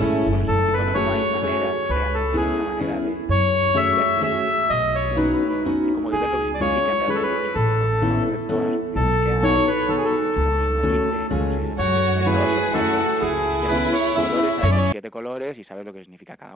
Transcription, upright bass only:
0.02 0.25 G#1 medium
0.26 0.46 F#1 medium
0.49 1.10 F#1 medium
1.89 2.50 C#2 medium
3.29 3.90 F#2 medium
4.70 5.32 B1 medium
6.13 6.74 C#2 medium
7.56 8.17 A1 medium
8.96 9.56 B1 medium
10.36 10.98 C#2 medium
11.31 11.62 C#2 medium
11.79 12.41 F#2 medium
13.22 13.84 C#2 medium
14.63 14.92 F#2 medium

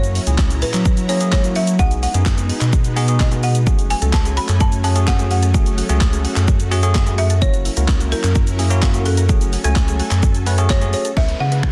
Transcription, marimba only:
0.00 0.64 C#5 medium
0.62 1.06 B4 medium
1.09 1.31 C#5 medium
1.32 1.57 C#5 medium
1.56 1.80 E5 loud
1.79 2.02 F#5 loud
2.03 2.46 F#5 loud
3.20 3.31 D#5 medium
3.43 3.92 F#5 loud
3.90 4.01 G#5 loud
4.14 4.38 A5 loud
4.37 4.61 B5 loud
4.61 4.71 A5 loud
4.84 5.06 A5 loud
5.07 5.29 F#5 medium
5.31 6.68 F#5 medium
7.18 7.42 E5 loud
7.42 8.08 C#5 loud
8.12 9.09 A#4 loud
9.06 10.66 A4 medium
10.70 10.92 C#5 medium
10.94 11.18 C#5 medium
11.17 11.41 E5 loud
11.40 11.71 F#5 loud

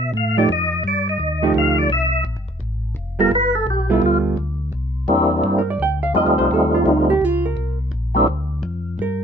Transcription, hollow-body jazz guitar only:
0.37 0.48 F3 medium
0.37 0.48 A3 medium
0.37 0.49 D#4 medium
0.37 0.49 G4 medium
1.42 1.88 F3 medium
1.42 1.88 A3 medium
1.42 1.88 D#4 medium
1.42 1.88 G4 medium
3.19 3.30 G3 medium
3.19 3.30 B3 medium
3.19 3.30 F4 medium
3.19 3.31 A4 medium
3.90 4.35 G3 medium
3.90 4.35 B3 medium
3.90 4.35 F4 medium
3.90 4.36 A4 medium
5.58 5.69 A#4 medium
5.70 5.80 D5 medium
5.82 6.03 G5 medium
6.03 6.15 F5 medium
6.17 6.38 D#5 medium
6.38 6.50 C5 medium
6.54 6.74 A4 medium
6.74 6.89 F4 medium
6.89 7.09 D#4 medium
7.10 7.25 G4 medium
7.25 7.45 F4 medium
7.46 7.78 A#4 medium
9.02 9.23 A#4 medium

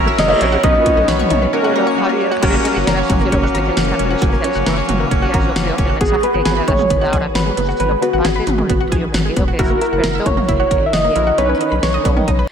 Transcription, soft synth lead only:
0.19 0.29 D#5 loud
0.30 0.43 D#5 loud
0.41 0.65 C#5 loud
0.64 1.10 D#5 loud
1.08 1.98 C#5 loud
6.01 6.25 G#4 loud
6.24 6.45 B4 loud
6.46 6.70 B4 loud
6.68 7.37 C#5 loud
7.35 7.79 B4 loud
7.80 8.04 B4 loud
8.02 9.37 F#4 medium
9.59 9.83 F#4 medium
9.81 10.26 A#4 loud
10.26 10.57 C#5 loud
10.60 10.88 C#5 loud
10.86 10.95 E5 medium
10.93 11.40 D#5 loud
11.38 11.51 C#5 loud
11.49 11.84 B4 loud
11.83 12.47 C#5 medium

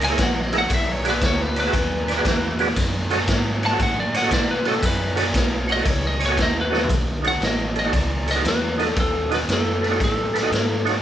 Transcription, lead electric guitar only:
0.04 0.22 G#5 loud
0.22 0.40 F#5 loud
0.40 0.55 D#5 medium
0.58 0.72 F#5 medium
0.74 0.92 E5 medium
0.92 1.06 C#5 medium
1.10 1.24 B4 medium
1.26 1.42 C#5 medium
1.42 1.57 B4 medium
1.60 3.09 B4 medium
3.66 3.81 A5 loud
3.83 3.98 F#5 medium
4.00 4.15 D5 medium
4.17 4.32 F#5 medium
4.34 4.49 D5 medium
4.51 4.66 B4 medium
4.69 4.86 A4 medium
4.86 5.17 B4 medium
5.72 5.90 D#5 loud
5.90 6.07 C#5 loud
6.07 6.22 D#5 loud
6.26 6.40 C#5 medium
6.42 6.57 D#5 loud
6.61 6.91 B4 loud
7.28 7.43 F#5 loud
7.45 7.78 D#5 medium
7.79 8.30 D5 medium
8.31 8.47 D#5 medium
8.48 8.94 B4 medium
9.00 9.33 A4 medium
9.34 9.39 B4 medium
9.53 10.03 A4 medium
10.04 10.84 A4 medium

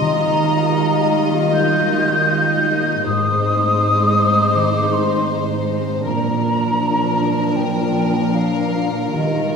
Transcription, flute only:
0.01 1.22 A#5 medium
1.54 3.02 G6 medium
3.06 4.57 D#6 medium
4.55 4.95 D6 medium
4.93 5.31 C6 medium
6.06 7.57 A#5 medium
7.56 8.36 G5 medium
8.35 9.15 F5 medium
9.15 9.55 D#5 medium

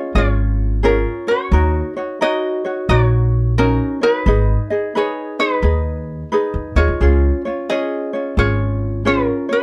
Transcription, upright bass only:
0.15 1.04 G#1 medium
1.52 1.80 D#2 loud
2.89 3.78 A#1 medium
4.26 4.55 G#1 medium
5.63 6.22 D#2 medium
6.54 6.74 F2 medium
6.76 6.87 D#2 medium
6.88 6.99 C#2 medium
7.01 7.29 C#2 medium
8.37 9.26 G#1 medium

